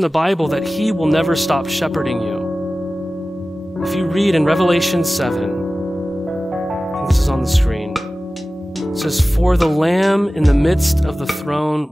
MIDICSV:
0, 0, Header, 1, 4, 480
1, 0, Start_track
1, 0, Key_signature, 2, "major"
1, 0, Tempo, 833333
1, 254, Time_signature, 4, 2, 24, 8
1, 6680, End_track
2, 0, Start_track
2, 0, Title_t, "Tine electric piano"
2, 0, Program_c, 0, 4
2, 243, Note_on_c, 0, 54, 68
2, 256, Note_on_c, 0, 62, 59
2, 268, Note_on_c, 0, 64, 74
2, 282, Note_on_c, 0, 73, 89
2, 377, Control_c, 0, 64, 127
2, 579, Note_off_c, 0, 54, 0
2, 585, Note_off_c, 0, 62, 0
2, 591, Note_off_c, 0, 64, 0
2, 598, Note_off_c, 0, 73, 0
2, 608, Note_on_c, 0, 54, 78
2, 620, Note_on_c, 0, 62, 62
2, 632, Note_on_c, 0, 64, 76
2, 645, Note_on_c, 0, 73, 82
2, 1038, Note_off_c, 0, 54, 0
2, 1044, Note_off_c, 0, 62, 0
2, 1051, Note_off_c, 0, 64, 0
2, 1057, Note_off_c, 0, 73, 0
2, 1100, Note_on_c, 0, 54, 67
2, 1113, Note_on_c, 0, 62, 65
2, 1126, Note_on_c, 0, 64, 65
2, 1139, Note_on_c, 0, 73, 84
2, 1944, Note_off_c, 0, 54, 0
2, 1950, Note_off_c, 0, 62, 0
2, 1957, Note_off_c, 0, 64, 0
2, 1963, Note_off_c, 0, 73, 0
2, 2165, Note_on_c, 0, 54, 78
2, 2178, Note_on_c, 0, 62, 62
2, 2190, Note_on_c, 0, 64, 75
2, 2203, Note_on_c, 0, 73, 85
2, 2500, Note_off_c, 0, 54, 0
2, 2506, Note_off_c, 0, 62, 0
2, 2512, Note_off_c, 0, 64, 0
2, 2519, Note_off_c, 0, 73, 0
2, 2536, Note_on_c, 0, 54, 81
2, 2548, Note_on_c, 0, 62, 69
2, 2562, Note_on_c, 0, 64, 69
2, 2575, Note_on_c, 0, 73, 93
2, 2962, Note_off_c, 0, 54, 0
2, 2968, Note_off_c, 0, 62, 0
2, 2975, Note_off_c, 0, 64, 0
2, 2982, Note_off_c, 0, 73, 0
2, 3012, Note_on_c, 0, 54, 72
2, 3025, Note_on_c, 0, 62, 63
2, 3039, Note_on_c, 0, 64, 66
2, 3051, Note_on_c, 0, 71, 88
2, 3610, Note_off_c, 0, 71, 0
2, 3612, Note_on_c, 0, 76, 57
2, 3616, Note_on_c, 0, 71, 46
2, 3742, Note_off_c, 0, 76, 0
2, 3744, Note_off_c, 0, 71, 0
2, 3754, Note_on_c, 0, 78, 67
2, 3758, Note_on_c, 0, 73, 59
2, 3851, Note_off_c, 0, 78, 0
2, 3853, Note_off_c, 0, 73, 0
2, 3858, Note_on_c, 0, 81, 61
2, 3860, Note_off_c, 0, 54, 0
2, 3863, Note_on_c, 0, 76, 54
2, 3866, Note_off_c, 0, 62, 0
2, 3873, Note_off_c, 0, 64, 0
2, 3985, Note_off_c, 0, 81, 0
2, 3987, Note_off_c, 0, 76, 0
2, 3996, Note_on_c, 0, 85, 62
2, 4000, Note_on_c, 0, 78, 47
2, 4077, Note_on_c, 0, 54, 76
2, 4090, Note_on_c, 0, 62, 64
2, 4101, Control_c, 0, 64, 0
2, 4104, Note_on_c, 0, 64, 70
2, 4116, Note_on_c, 0, 72, 65
2, 4147, Note_off_c, 0, 72, 0
2, 4154, Note_on_c, 0, 73, 75
2, 4214, Control_c, 0, 64, 127
2, 4221, Note_off_c, 0, 85, 0
2, 4223, Note_off_c, 0, 78, 0
2, 4952, Note_off_c, 0, 54, 0
2, 4959, Note_off_c, 0, 62, 0
2, 4966, Note_off_c, 0, 64, 0
2, 4991, Note_off_c, 0, 73, 0
2, 5039, Note_on_c, 0, 54, 65
2, 5054, Note_on_c, 0, 62, 63
2, 5067, Note_on_c, 0, 64, 62
2, 5081, Note_on_c, 0, 69, 67
2, 5913, Note_off_c, 0, 54, 0
2, 5921, Note_off_c, 0, 62, 0
2, 5927, Note_off_c, 0, 64, 0
2, 5934, Note_off_c, 0, 69, 0
2, 6002, Note_on_c, 0, 54, 73
2, 6016, Note_on_c, 0, 62, 71
2, 6028, Note_on_c, 0, 64, 65
2, 6041, Note_on_c, 0, 76, 84
2, 6680, Note_off_c, 0, 54, 0
2, 6680, Note_off_c, 0, 62, 0
2, 6680, Note_off_c, 0, 64, 0
2, 6680, Note_off_c, 0, 76, 0
2, 6680, End_track
3, 0, Start_track
3, 0, Title_t, "Upright bass"
3, 0, Program_c, 1, 32
3, 4096, Note_on_c, 1, 38, 93
3, 4428, Note_off_c, 1, 38, 0
3, 5298, Note_on_c, 1, 33, 88
3, 5509, Note_off_c, 1, 33, 0
3, 6017, Note_on_c, 1, 38, 104
3, 6349, Note_off_c, 1, 38, 0
3, 6680, End_track
4, 0, Start_track
4, 0, Title_t, "Drums"
4, 4092, Note_on_c, 9, 36, 106
4, 4095, Note_on_c, 9, 42, 94
4, 4150, Note_off_c, 9, 36, 0
4, 4153, Note_off_c, 9, 42, 0
4, 4331, Note_on_c, 9, 42, 62
4, 4341, Note_on_c, 9, 36, 76
4, 4388, Note_off_c, 9, 42, 0
4, 4399, Note_off_c, 9, 36, 0
4, 4584, Note_on_c, 9, 37, 100
4, 4587, Note_on_c, 9, 42, 76
4, 4642, Note_off_c, 9, 37, 0
4, 4645, Note_off_c, 9, 42, 0
4, 4818, Note_on_c, 9, 42, 63
4, 4875, Note_off_c, 9, 42, 0
4, 5044, Note_on_c, 9, 42, 80
4, 5102, Note_off_c, 9, 42, 0
4, 5193, Note_on_c, 9, 37, 32
4, 5251, Note_off_c, 9, 37, 0
4, 5295, Note_on_c, 9, 36, 83
4, 5296, Note_on_c, 9, 42, 54
4, 5352, Note_off_c, 9, 36, 0
4, 5354, Note_off_c, 9, 42, 0
4, 5532, Note_on_c, 9, 42, 78
4, 5541, Note_on_c, 9, 37, 92
4, 5589, Note_off_c, 9, 42, 0
4, 5598, Note_off_c, 9, 37, 0
4, 5776, Note_on_c, 9, 42, 59
4, 5833, Note_off_c, 9, 42, 0
4, 6014, Note_on_c, 9, 36, 111
4, 6021, Note_on_c, 9, 42, 89
4, 6072, Note_off_c, 9, 36, 0
4, 6078, Note_off_c, 9, 42, 0
4, 6249, Note_on_c, 9, 42, 58
4, 6307, Note_off_c, 9, 42, 0
4, 6505, Note_on_c, 9, 37, 117
4, 6507, Note_on_c, 9, 42, 75
4, 6562, Note_off_c, 9, 37, 0
4, 6565, Note_off_c, 9, 42, 0
4, 6680, End_track
0, 0, End_of_file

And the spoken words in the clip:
the Bible that he will never stop shepherding you. If you read in Revelation 7, think this is on the screen. It says, For the Lamb in the midst of the throne